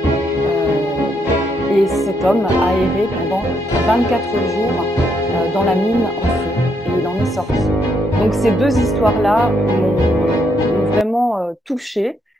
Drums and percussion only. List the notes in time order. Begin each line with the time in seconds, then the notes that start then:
0.04 taiko
1.27 taiko
2.50 taiko
3.73 taiko
4.98 taiko
6.24 taiko
6.57 taiko low-mid
6.88 taiko mid
7.19 taiko low
7.50 taiko
8.12 taiko low
8.75 taiko
9.06 taiko low
9.98 taiko
10.60 taiko low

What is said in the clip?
Euh, Et cet homme a erré pendant 24 jours dans la mine en feu et il en est sorti. Donc ces deux histoires-là m'ont vraiment touchée.